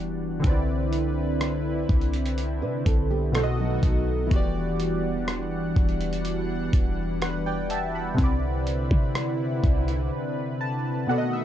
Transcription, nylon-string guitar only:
2.62 D4 B4
2.86 C4 A4
3.10 B3 G4
3.35 A3 F#4
3.59 F#3 D#4

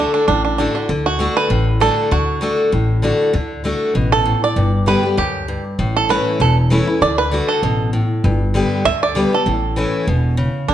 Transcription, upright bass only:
0.28 A1
0.89 D2
1.50 A1
2.11 D2
2.73 A1
3.34 D2
3.95 A1
4.56 G1
5.17 D2
5.79 A1
6.40 E1
7.01 D2
7.63 A1
8.24 G1
8.85 D2
9.46 A1
10.07 E1
10.69 D2

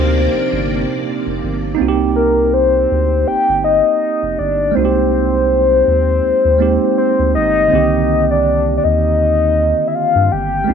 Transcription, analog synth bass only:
Already playing: D2
0.32 G1
0.53 G1
1.27 F1
1.44 G1
1.80 C2
2.91 D2
3.29 G1
3.49 G1
4.23 F1
4.40 G1
4.77 C2
5.88 D#2
6.25 D#2
6.45 D#2
7.19 D2
7.36 G1
7.73 C2
8.84 D#2
10.16 G2
10.33 G1
10.69 C2

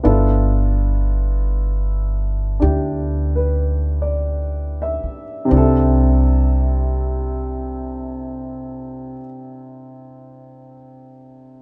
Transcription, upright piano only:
0.03 B3 D4 E4 F4 A4
2.60 D4 E4 G4
3.36 B4
4.02 D5
4.82 E5
5.45 C3 C4
5.51 D4 E4
5.57 A4

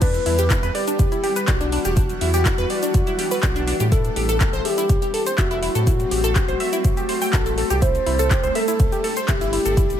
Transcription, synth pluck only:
0.02 D4
0.26 E4
0.39 G4
0.50 E4
0.63 B4
0.75 D5
0.88 D4
1.12 E4
1.24 G4
1.36 B4
1.48 D5
1.61 D4
1.72 D4
1.85 G4
1.97 D4
2.21 E4
2.34 G4
2.46 E4
2.58 B4
2.70 D5
2.83 D4
3.07 E4
3.19 G4
3.31 B4
3.43 D5
3.56 D4
3.67 D4
3.80 G4
3.92 E4
4.16 G4
4.29 A4
4.41 G4
4.53 C5
4.65 E5
4.78 E4
5.02 G4
5.14 A4
5.26 C5
5.38 E5
5.51 E4
5.63 E4
5.75 A4
5.87 E4
6.11 G4
6.24 A4
6.36 G4
6.48 C5
6.60 E5
6.73 E4
6.97 G4
7.09 C5
7.22 G5
7.33 A4
7.46 A4
7.58 A4
7.70 G4
7.82 E4
8.06 E4
8.19 A4
8.31 G4
8.44 C5
8.55 E5
8.68 E4
8.92 G4
9.04 A4
9.17 C5
9.28 E5
9.41 E4
9.53 E4
9.65 A4
9.77 E4

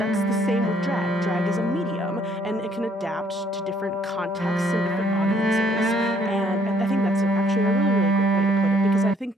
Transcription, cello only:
Already playing: A3
0.15 G3
0.64 F3
4.37 F3
4.86 G3
5.31 A3
5.78 A#3
6.20 A3
6.27 G3

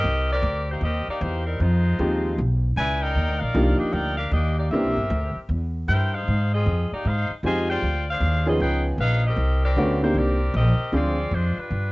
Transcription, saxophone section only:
Already playing: C4 G4 A#4 D#5
0.33 C4 G4 A#4 D5
0.72 A#3 D#4 G4 C5
0.84 C4 G4 A#4 D#5
1.09 A#3 D#4 G4 D5
1.22 A#3 D#4 G4 C5
1.45 G3 C4 D#4 A#4
1.61 G#3 D#4 F4 C5
2.77 E4 B4 D5 G#5
3.02 D#4 A#4 D5 G5
3.40 D#4 A#4 D5 F5
3.78 A#3 D4 G4 D#5
3.93 D#4 A#4 D5 G5
4.18 D4 G4 A#4 F5
4.33 A#3 D4 G4 D#5
4.58 A#3 D#4 G4 D5
4.71 C4 G4 A#4 E5
5.89 E4 A#4 C5 G5
6.14 D#4 G#4 C5 F5
6.54 C4 F4 G#4 D#5
6.94 A#3 D#4 G4 D5
7.07 D#4 G#4 C5 F5
7.46 F4 C5 D#5 G#5
7.70 F4 C5 D5 G5
8.11 D4 G#4 C5 F5
8.49 C4 F4 G#4 D#5
8.61 D#4 G#4 B4 G5
9.01 D#4 G#4 B4 F5
9.27 C4 G4 A#4 D#5
9.64 C4 G4 A#4 D5
10.04 A#3 D#4 G4 C5
10.17 C4 G4 A#4 D5
10.56 C4 G4 A#4 D#5
10.95 C4 F4 G#4 D5
11.34 G#3 D4 F4 C5
11.59 G3 D4 F4 B4

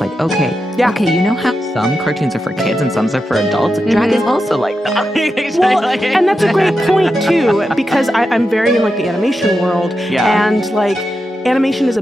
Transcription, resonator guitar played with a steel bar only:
0.30 G#5
1.06 F#5
1.83 F#5
2.59 E5
3.35 D#5
4.12 C5
4.87 D#5
6.77 B4
7.15 C#5
7.90 B4
8.65 D#5
9.19 C#5
9.41 C#5
10.18 F#5
10.89 G#5
10.95 F#5

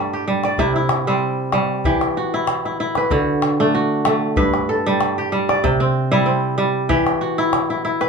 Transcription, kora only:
Already playing: G2 G3 A3 D4 A4 B4
0.13 G4
0.28 G3
0.45 D5
0.59 C3 E4
0.76 E4
1.07 G3 C4
1.53 G3
1.85 E3 G4
2.17 F#4
2.34 E4
2.65 E4
2.80 E4
2.97 B4
3.11 D3 F#4
3.60 A3 D4
3.75 F#4
4.06 A3
4.37 G2 B4
4.69 A4
4.86 G3
5.18 G4
5.32 G3
5.49 D5
5.64 C3
5.80 C4
6.12 G3 E4
6.26 C4
6.58 G3
6.89 E3 G4
7.21 F#4
7.38 E4
7.70 E4
7.85 E4
8.01 B4

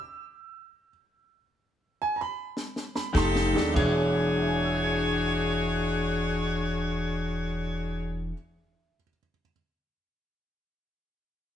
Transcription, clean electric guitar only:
3.13 F3 A3 D#4 G4
3.74 E3 D4 G#4
3.78 C#5

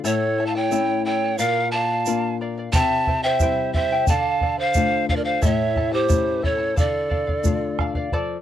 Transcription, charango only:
0.04 E4 A4 C#5 E5 A5
0.38 E4 A4 E5 A5
0.55 E4 A4 A5
0.71 E4 A4 E5 A5
1.06 E4 A4 E5 A5
1.24 E4 A4 A5
1.39 A#4 D5 F5
1.73 A#4 D5 F5
1.90 D5 F5
2.06 A#4 D5 F5
2.41 A#4 D5 F5
2.58 D5 F5
2.74 E4 G4 C5 E5 G5
3.07 E4 C5 E5 G5
3.24 E4 C5 G5
3.41 E4 C5 E5 G5
3.75 E4 C5 E5 G5
3.92 E4 C5 G5
4.09 A4 D5 F5
4.42 A4 D5 F5
4.58 D5 F5
4.75 A4 D5 F5
5.09 A4 D5 F5
5.26 D5 F5
5.42 E4 A4 C#5 E5 A5
5.76 E4 A4 E5 A5
5.92 E4 A4 A5
6.08 E4 A4 E5 A5
6.42 E4 A4 E5 A5
6.59 E4 A4 A5
6.76 A4 D5 F5
7.09 A4 D5 F5
7.27 D5 F5
7.45 A4 D5 F5
7.79 A4 D5 F5
7.95 D5 F5
8.13 A4 D5

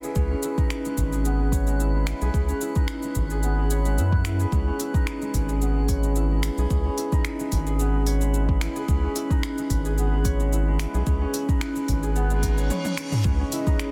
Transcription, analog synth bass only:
0.16 C#2
0.98 G#1
2.22 B1
2.34 C#2
3.16 G#1
3.98 F#2
4.52 C#2
5.34 G#1
6.58 B1
6.71 C#2
7.53 G#1
8.89 C#2
9.70 G#1
10.94 B1
11.07 C#2
11.89 G#1
13.25 C#2

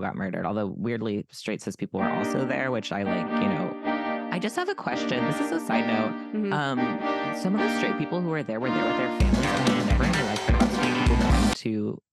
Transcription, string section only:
1.99 A#3 D4 D#4 G4
3.05 A#3 D4 D#4 G4
3.28 A#3 D4 D#4 G4
3.85 A#3 D4 D#4 G4
4.91 A#3 D4 D#4 G4
5.14 A#3 D4 D#4 G4
5.71 A#3 D4 D#4 G4
6.76 A#3 D4 D#4 G4
7.00 A#3 D4 D#4 G4
7.57 A#3 D4 D#4 G4
8.63 A#3 D4 D#4 F4
9.43 B3 D4 F4 G4
10.49 B3 D4 F4 G4
10.72 B3 D4 F4 G4
11.29 B3 D4 F4 G4

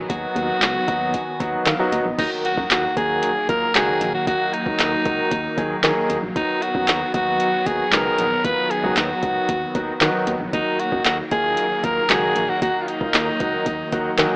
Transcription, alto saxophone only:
0.10 F#4
2.19 D#4
2.45 F#4
2.71 F#4
2.97 G#4
3.49 A#4
3.75 G#4
4.14 F#4
4.27 F#4
4.53 D#4
6.36 D#4
6.62 F#4
7.14 F#4
7.66 G#4
7.92 A#4
8.45 B4
8.71 G#4
8.97 F#4
10.53 D#4
10.79 F#4
11.06 F#4
11.32 G#4
11.84 A#4
12.10 G#4
12.49 F#4
12.62 F#4
12.81 F4
12.88 D#4

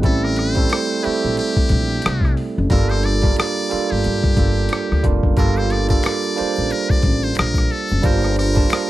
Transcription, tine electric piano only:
0.02 G3 A3 C4 E4 A4
0.55 G3 A3 C4 E4 A4
1.03 G3 A3 C4 E4 A4
2.70 G3 A#3 D4 F4 A4
3.22 G3 A#3 D4 F4 A#4
3.69 G3 A#3 D4 F4 A4
4.36 G3 A#3 D4 F4 A4
5.03 G3 A#3 D4 F4 G4
5.37 G3 A#3 D4 F4 A4
5.88 G3 A#3 D4 F4 A4
6.36 G3 A#3 D4 F4 C5
8.03 G3 A#3 D4 F4 C5
8.54 G3 A#3 D4 F4 A5

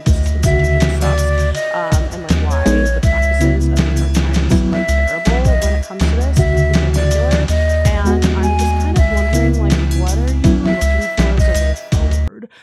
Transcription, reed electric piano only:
0.43 C#3 D3 F#4
2.66 G#3 B3 D#4
3.39 C#3 B3 E4
4.50 F#3 B3 E4
6.36 C#3 D3 F#4
8.04 G#3 B3 F#4
9.32 C#3 B3 E4
10.43 F#3 B3 E4

